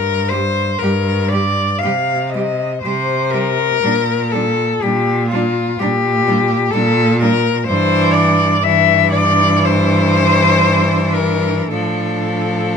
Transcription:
Already playing: G2 A#4
0.29 G3 G4 C5
0.79 G2 G3 G4 A#4
1.29 G3 D5
1.34 G4
1.79 C3 F5
1.83 G3 G4
2.30 D#5
2.34 G3 G4
2.82 C3 G3 G4 C5
3.31 G3 G4 A#4
3.83 A#2 G3 D4
4.31 G3 D4 A4
4.82 A#2 G3 D4 G4
5.30 G3 F4
5.34 D4
5.79 A#2 G3 D4 G4
6.27 G3 D4
6.71 A#2 G3 A4
6.75 D4
7.19 G3 D4 A#4
7.67 G2 E3 D4 C5
8.13 D5
8.63 E3 D4 E5
9.12 D5
9.65 C5
11.15 A#4
11.70 A2 F3 D4 A4

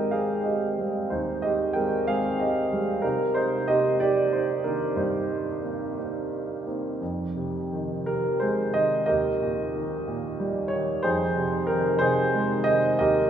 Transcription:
Already playing: G#2 D#3 G#3 C4 D#4 G4 A#4 C5 D#5 G5
0.11 G#3 C4 G#4 F5
0.43 G4 D#5
0.78 G3 G#3 C4
1.10 D#2 D#4 C5
1.42 G4 D#5
1.73 D#3 G#3 C4 A#4 G5
2.07 G#3 C4 G#4 F5
2.40 G4 D#5
2.73 G3 G#3 C4
3.02 C3 D#4 A#4
3.34 D#4 C5
3.68 A#3 C4 D#4 G4 D#5
3.98 A#3 C4 D#4 G4 D5
4.33 D#4 C5
4.63 D#3 A#3 C4 D4 A#4
4.96 G2 D#4 C5
5.62 A#3 C4 D#4
5.97 A#3 C4 D#4
6.66 A#3 C4 D#4
7.02 F2
7.36 C3
7.72 D#3
8.06 C3 A#4
8.40 G#3 C5
8.74 D#3 D#5
9.06 D#2 G4 A#4 D#5
9.42 A#2
9.74 D#3
10.08 A#2
10.40 G3
10.68 C#5
10.72 D#3
11.03 F2 D#4 G#4 C5
11.36 C3
11.67 D#3 A#4
11.99 C3 D#4 G#4 C5
12.34 G#3
12.64 D#3 D#5
12.99 D#2 G4 A#4 D#5

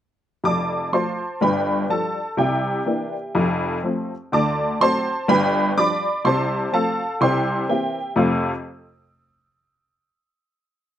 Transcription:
0.44 F1 F2 D5 A5 D6
0.92 F3 A3 F4 C5 A5 C6
1.41 G1 G2 B4 G5 B5
1.89 F3 G3 D4 A4 A5
2.37 C2 C3 G4 E5 G5
2.86 E3 A#3 D4
3.35 F1 F2
3.84 F3 A3 C4
4.32 D2 D3 D5 A5 D6
4.80 F#3 A3 C4 C5 A5 C6
5.28 G1 G2 B4 G5 B5
5.77 F3 G3 D4 D5 B5 D6
6.25 C2 C3 C5 A5 C6
6.72 F3 A3 C4 A4 F5 A5
7.21 C2 C3 C5 G5 C6
7.69 E3 A#3 C4 G4 E5 G5
8.16 F2 C3 A3 C4 F4 A4 F5

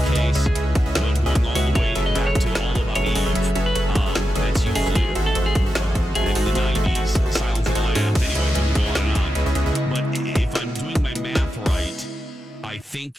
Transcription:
Already playing: C#3 G#3 E4 B4 D#5 F#5
0.06 C#2 C#4 G#4 B4 D#5 E5
0.14 C#2 C#3 G#3 C#4 E4 G#4 B4 D#5 E5, closed hi-hat
0.35 C#2 C#4 G#4 B4 D#5 E5, closed hi-hat
0.46 G#4, kick
0.55 C#2 C#4 G#4 B4 D#5 E5, closed hi-hat
0.74 C#2 C#3 G#3 C#4 E4 G#4 B4 D#5 E5 F#5, kick, closed hi-hat
0.86 C#2 C#4 G#4 B4 D#5 E5
0.95 C#2 C#4 G#4 B4 D#5 E5, snare, closed hi-hat
1.15 closed hi-hat
1.26 C#2 C#4 G#4 B4 D#5 E5
1.35 C#2 C#4, kick, closed hi-hat
1.54 C#2 C#3 G#3 C#4 E4 F#4 G#4 B4 D#5 E5, open hi-hat
1.74 F#1 F#3 C#4 G#4 A4 B4 C#5 E5, kick, closed hi-hat
1.95 F#1 F#3 C#4 G#4 A4 B4 E5, closed hi-hat
2.06 D#5
2.15 F#1 F#3 C#4 G#4 A4 B4 E5, closed hi-hat
2.26 C#5
2.34 F#1 F#3 C#4 G#4 A4 B4 E5, kick, closed hi-hat
2.46 F#1 F#3 C#4 G#4 A4 B4 E5
2.55 F#1 F#3 C#4 G#4 A4 B4 G#5, snare, closed hi-hat
2.75 F#1 F#3 C#4 G#4 A4 B4 D#5, kick, closed hi-hat
2.95 F#1 F#3 C#4 G#4 A4 B4 C#5 E5, closed hi-hat
3.06 F#1 F#3 C#4 G#4 A4 B4 G#5
3.14 F#1 F#3 C#4 G#4 A4 B4 D#5 E5, open hi-hat
3.26 F#1 F#3 C#4 G#4 A4 B4 E5
3.33 F#1 F#3 C#4 G#4 A4 B4 E5, closed hi-hat
3.55 F#1 F#3 C#4 G#4 A4 B4 E5, closed hi-hat
3.66 B4
3.75 F#1 F#3 C#4 G#4 A4 B4 E5, closed hi-hat
3.93 F#1 F#3 C#4 G#4 A4 B4 E5, kick, closed hi-hat
4.06 F#1 F#3 C#4 G#4 A4 B4 E5
4.15 F#1 F#3 C#4 G#4 A4 B4 G#5, snare, closed hi-hat
4.35 F#1 F#3 C#4 G#4 A4 B4 D#5, closed hi-hat
4.55 F#1 F#3 C#4 G#4 A4 B4 E5, kick, closed hi-hat
4.66 F#2 F#3 C#4 G#4 A4 B4 G#5
4.74 F#1 F#3 C#4 G#4 A4 B4 D#5 E5, open hi-hat
4.86 F#1 F#3 C#4 G#4 A4 B4 E5
4.94 G#1 D#3 G#3 F#4 G#4 A4 C5, kick, closed hi-hat
4.98 E5
5.15 G#1 G#3 F#4 A4 C5 E5, closed hi-hat
5.26 A4
5.35 G#1 G#3 F#4 A4 C5 E5, closed hi-hat
5.46 G#4
5.53 G#1 D#3 G#3 F#4 A4 C5 E5, kick, closed hi-hat
5.58 E5
5.66 G#1 G#3 F#4 A4 C5 E5
5.75 G#1 G#3 F#4 A4 C5 G#5, snare, closed hi-hat
5.95 G#1 G#3 F#4 A4 C5 D#5, kick, closed hi-hat
6.15 G#1 G#3 F#4 G#4 A4 C5 E5, closed hi-hat
6.26 G#1 G#3 F#4 A4 C5 G#5
6.34 G#1 G#3 D#4 F#4 A4 C5 D#5 E5, open hi-hat
6.46 G#1 G#3 F#4 A4 C5 E5
6.53 G#1 D#3 G#3 F#4 A4 C5 E5, closed hi-hat
6.57 E5
6.75 G#1 G#3 F#4 A4 C5 E5, closed hi-hat
6.86 F#4, kick
6.95 G#1 G#3 F#4 A4 C5 E5, closed hi-hat
7.13 G#1 D#3 G#3 F#4 A4 C5 E5, kick, closed hi-hat
7.17 E5
7.26 G#1 G#3 F#4 A4 C5 E5
7.35 G#1 G#3 F#4 A4 G#5, snare, closed hi-hat
7.55 closed hi-hat
7.66 G#1 G#3 F#4 A4 C5 G#5, snare
7.75 G#1 G#3 F#4 A4 C5 D#5, closed hi-hat
7.95 G#2 G#3 C#4 D#4 F#4 A4 C5 E5 G#5, open hi-hat
8.14 C#2 C#3 G#3 B3 C#4 E4 G#4 B4 D#5 E5, kick, closed hi-hat, crash, downlifter
8.35 C#2 C#4 G#4 B4 D#5 E5, closed hi-hat
8.55 C#2 C#4 G#4 B4 D#5 E5, closed hi-hat
8.74 C#2 C#3 G#3 C#4 E4 G#4 B4 D#5 E5, kick, closed hi-hat
8.78 F#5
8.86 C#2 C#4 G#4 B4 D#5 E5
8.95 C#2 C#4 G#4 B4 D#5 E5, snare, closed hi-hat
9.15 C#2 C#4 G#4 B4 D#5 E5, kick, closed hi-hat
9.35 C#2 C#4 G#4 B4 D#5 E5, closed hi-hat
9.46 C#2 C#4 G#4 B4 D#5 E5
9.54 C#2 C#3 G#3 C#4 E4 G#4 B4 D#5 E5, closed hi-hat
9.66 C#2 C#4 G#4 B4 D#5 E5
9.73 C#3 G#3 E4 B4 D#5, closed hi-hat
9.95 closed hi-hat
10.15 closed hi-hat
10.33 C#3 G#3 E4 B4 F#5, kick, closed hi-hat
10.55 snare, closed hi-hat
10.75 closed hi-hat
10.95 kick, closed hi-hat
11.14 C#3 G#3 E4 B4 D#5, closed hi-hat
11.32 C#2 C#3 G#3 B3 C#4 D#4 E4 G#4 B4 D#5 E5, kick, snare
11.37 B4 D#5
11.63 C#2 C#3 G#3 C#4 E4 G#4 B4 D#5 E5, kick, crash
11.68 B4 D#5

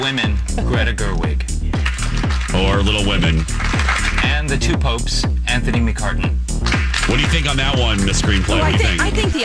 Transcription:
0.23 kick
0.48 D#1, open hi-hat
0.61 A#1
0.73 kick
0.98 D#1, open hi-hat
1.11 D#1
1.23 kick
1.48 D#1, open hi-hat
1.61 D#1
1.73 kick
1.98 D#1, open hi-hat
2.11 D#1
2.23 kick
2.48 D#1, open hi-hat
2.61 A#1
2.73 kick
2.98 D#1, open hi-hat
3.11 D#1
3.23 kick
3.48 D#1, open hi-hat
3.61 D#1
3.73 kick
3.98 D#1, open hi-hat
4.11 D#1
4.23 kick
4.48 D#1, open hi-hat
4.61 A#1
4.73 kick
4.98 D#1, open hi-hat
5.11 D#1
5.23 kick
5.48 D#1, open hi-hat
5.61 D#1
5.73 kick
5.98 D#1, open hi-hat
6.11 D#1
6.23 kick
6.48 D#1, open hi-hat
6.61 A#1
6.73 kick
6.98 D#1, open hi-hat
7.11 D#1
7.23 kick
7.48 D#1, open hi-hat
7.61 D#1
7.73 kick
7.98 D#1, open hi-hat
8.11 D#1
8.23 kick
8.48 G#1, open hi-hat
8.61 D#2
8.73 kick
8.98 G#1, open hi-hat
9.11 G#1
9.23 kick

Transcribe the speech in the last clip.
Women, Greta Gerwig. Or Little Women. And The Two Popes, Anthony McCarten. What do you think on that one, the screenplay? Oh, what I do you think, think? I think the